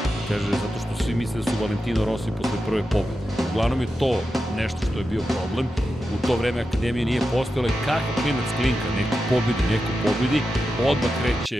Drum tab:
CC |x---------------|----------------|----------------|----------------|
HH |----o---o---o---|o---o---o---o---|o---o---o---o---|o---o---o---o---|
SD |----o-------o---|----o------oo---|--o-o------oo---|--o-o------oo---|
BD |o-------o-------|o-------o-----o-|--------o-------|o-------o-------|

CC |----------------|----------------|
HH |o---o---o---o---|o---o---o---o---|
SD |----o-------o---|----o-------o---|
BD |o-------o-------|o-------o-----o-|